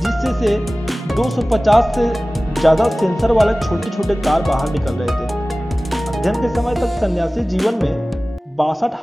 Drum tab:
CC |------------------------------------------------|------------------------------------------------|------------------------------------------------|------------------------------------------------|
HH |x-----x-----x-----x-----x-----x-x-x-x-----x-----|x-----x-----x-----x-----x-----x-x-x-x-----x-----|x-----x-----x-----x-----x-----x-x-x-x-----x-----|x-----x-----x-----x-x-x-x-x-x-x--x--x-----o-----|
SD |------------r-----------o-----------------------|------------r-----------o-----------------------|------------r-----------o-----------------------|------------r-----------o-----------------r-----|
BD |o-----o-----------------------o--------o--------|o-----------------o-----------------------o-----|o-----o-----------------------o--------o--------|o-----------------o-----------------------o-----|

CC |x-----------------------------------------------|
HH |------------------------------------------------|
SD |------------------------o-----------------------|
BD |o-----o-----------------------o--------o--------|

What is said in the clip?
जिससे से 250 से ज़्यादा सेंसर वाले छोटे छोटे तार बाहर निकल रहे थे। अध्ययन के समय तक सन्यासी जीवन में बासठ